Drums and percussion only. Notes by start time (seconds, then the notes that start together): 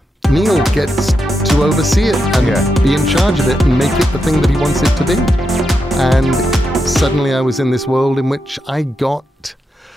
0.24 kick, closed hi-hat
0.45 open hi-hat
0.56 closed hi-hat, high bongo
0.66 kick, clap, closed hi-hat
0.87 open hi-hat
0.98 closed hi-hat, high bongo
1.08 kick, closed hi-hat
1.19 closed hi-hat
1.29 open hi-hat, high bongo
1.40 closed hi-hat
1.50 kick, clap, closed hi-hat
1.61 closed hi-hat
1.71 open hi-hat, high bongo
1.82 closed hi-hat
1.92 kick, closed hi-hat
2.13 open hi-hat, high bongo
2.24 closed hi-hat
2.34 kick, clap, closed hi-hat
2.45 high bongo
2.55 open hi-hat
2.66 closed hi-hat
2.76 kick, closed hi-hat
2.87 closed hi-hat, high bongo
2.97 open hi-hat
3.08 open hi-hat
3.18 kick, clap, closed hi-hat
3.29 closed hi-hat, high bongo
3.39 open hi-hat
3.50 closed hi-hat
3.60 kick, closed hi-hat, high bongo
3.81 open hi-hat
3.92 closed hi-hat
4.02 kick, clap, closed hi-hat, high bongo
4.23 open hi-hat
4.34 closed hi-hat
4.44 kick, closed hi-hat, high bongo
4.55 closed hi-hat
4.65 open hi-hat
4.76 closed hi-hat, high bongo
4.86 kick, clap, closed hi-hat
4.97 closed hi-hat
5.07 open hi-hat
5.17 closed hi-hat, high bongo
5.28 kick, closed hi-hat
5.49 open hi-hat
5.59 closed hi-hat, high bongo
5.70 kick, clap, closed hi-hat
5.91 open hi-hat, high bongo
6.01 closed hi-hat
6.12 kick, closed hi-hat
6.22 closed hi-hat
6.33 open hi-hat, high bongo
6.43 open hi-hat
6.54 kick, clap, closed hi-hat
6.64 closed hi-hat
6.75 open hi-hat, high bongo
6.85 closed hi-hat
6.96 kick, snare